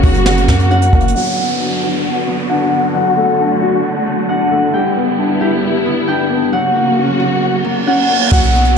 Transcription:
Already playing: C#3 F#3 A3 A#3 B3 C#4 F#4 F#5
0.03 F#1 F#4, kick, open hi-hat
0.14 closed hi-hat
0.26 F#5, snare
0.37 closed hi-hat
0.48 F#2 A#3, kick, snare
0.60 closed hi-hat
0.70 C#4 F#5, closed hi-hat
0.82 closed hi-hat
0.93 F#1 A#3, kick, closed hi-hat
1.00 closed hi-hat
1.08 closed hi-hat
1.15 D3 F#3 B3 F#4 F#5, downlifter
1.38 B3
1.60 D4
1.83 F#4
2.05 F#5
2.27 B3
2.50 D4 F#5
2.72 B3
2.94 F#3 A3 F#5
3.17 A3
3.39 D4
3.62 F#4
3.84 F#5
4.06 A3
4.29 D4 F#5
4.51 A3
4.73 G3 B3 E4 G5
4.97 B3
5.18 D4
5.41 E4 G4
5.63 G4
5.86 B3
6.08 D4 G5
6.30 B3
6.53 C#3 F#3 A#3 F#4 F#5
6.75 A#3
6.98 C#4
7.20 F#4
7.42 F#5, reverse cymbal
7.64 A#3
7.87 C#4 F#5
8.10 A#3
8.32 B1 F#3 F#5, kick, crash, downlifter
8.43 closed hi-hat
8.54 B3, closed hi-hat
8.65 closed hi-hat

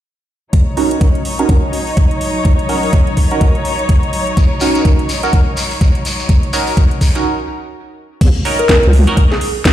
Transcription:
0.53 F#3 D#4 C#5, kick, closed hi-hat
0.77 C#4 D#4 F#4 A#4, open hi-hat
0.91 closed hi-hat
1.01 kick, closed hi-hat
1.15 closed hi-hat
1.25 open hi-hat
1.39 C#4 D#4 F#4 A#4, closed hi-hat
1.49 kick, closed hi-hat
1.73 open hi-hat
1.87 open hi-hat
1.97 kick, closed hi-hat
2.11 closed hi-hat
2.21 open hi-hat
2.45 kick, closed hi-hat
2.59 closed hi-hat
2.69 C#4 D#4 F#4 A#4, open hi-hat
2.83 open hi-hat
2.93 kick, closed hi-hat
3.07 closed hi-hat
3.17 kick, open hi-hat
3.31 C#4 D#4 F#4 A#4, closed hi-hat
3.41 kick, closed hi-hat
3.55 closed hi-hat
3.65 open hi-hat
3.79 closed hi-hat
3.89 kick, closed hi-hat
4.03 closed hi-hat
4.13 open hi-hat
4.27 closed hi-hat
4.37 kick, closed hi-hat, shekere
4.60 C#4 D#4 F#4 A#4, open hi-hat, shekere
4.75 closed hi-hat, shekere
4.85 kick, closed hi-hat, shekere
4.99 closed hi-hat
5.09 open hi-hat, shekere
5.23 C#4 D#4 F#4 A#4, closed hi-hat, shekere
5.33 kick, closed hi-hat, shekere
5.57 open hi-hat, shekere
5.71 open hi-hat, shekere
5.81 kick, closed hi-hat, shekere
5.95 closed hi-hat
6.05 open hi-hat, shekere
6.19 shekere
6.29 kick, closed hi-hat, shekere
6.43 closed hi-hat
6.53 C#4 D#4 F#4 A#4, open hi-hat, shekere
6.67 open hi-hat, shekere
6.77 kick, closed hi-hat, shekere
6.91 closed hi-hat
7.01 kick, open hi-hat, shekere
7.15 C#4 D#4 F#4 A#4, closed hi-hat, shekere
8.21 D#2, kick, closed hi-hat, crash
8.45 C#4 D#4 F#4 A#4, open hi-hat
8.59 A#4, closed hi-hat
8.69 kick, snare, closed hi-hat
8.83 C#2, closed hi-hat
8.93 open hi-hat
9.07 C#4 D#4 F#4 A#4, closed hi-hat
9.17 kick, closed hi-hat
9.31 G#4, snare
9.41 G#4, open hi-hat
9.65 kick, snare, closed hi-hat

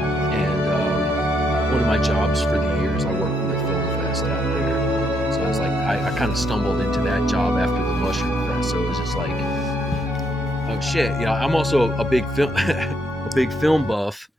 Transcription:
Already playing: D3 F#3 A3 D4 F#4
0.00 D2 D3 A3 D5 F#5 D6 F#6
0.20 D4
0.40 F#4 D5
0.59 A4
0.78 F#4
0.96 D4
1.15 A3 F#5
1.36 D4
1.55 F#4 E5
1.75 A4
1.93 F#4 D5
2.15 D4
2.33 A3
2.52 D4
2.70 F#4 B4
2.90 C#3 A4
2.98 A3
3.02 E4
3.06 C#2 A3 A4 C#5 E6
3.10 C#3 E3 A3 E6
3.31 C#4
3.49 E4 A4
3.70 A4
3.87 E4
4.06 C#4
4.23 A3 B4
4.44 C#4
4.60 E4 C#5
4.82 A4
5.03 E4
5.26 C#4
5.43 A3 F#5
5.64 C#4
5.84 E4
6.03 B2 A4
6.07 B3
6.12 D4
6.16 B3 D4 D5 D6
6.21 B1 B2 G#3 B3 B4
6.40 D4
6.59 G#4 E5
6.78 B4
6.97 G#4 D6
7.16 D4
7.36 B3 F#5
7.55 D4
7.74 G#4 G#5
7.92 B4
8.12 G#4
8.31 D4
8.50 B3 B5
8.69 D4
8.89 G#4
9.08 C#3 B4
9.15 A3
9.19 F#4
9.24 F#3 A3 C#5
9.28 C#2 C#3 A3 C#4 G#5 A5 F#6
9.48 A3
9.68 C#4
9.88 F#4
10.07 C#4 F#5 A5 C#6 F#6
10.28 A3
10.47 F#3
10.68 C#3 A3
10.73 G#3
10.78 F4
10.82 C#5 F5
10.87 F3 C#4 F5 G#5 F6
11.07 G#3
11.26 C#4 C#5
11.48 F4
11.68 G#3 C#4
11.90 G#3
12.10 F3 F4
12.32 G#3
12.38 F#2
12.43 A3
12.47 F#4
12.52 F#2 F#3 A3 C#4 F#4 C#5
12.56 F#1 F#2 F#4 A5 F#6
12.76 A3
13.00 C#4
13.22 F#4
13.44 C#4
13.66 A3
13.87 F#3

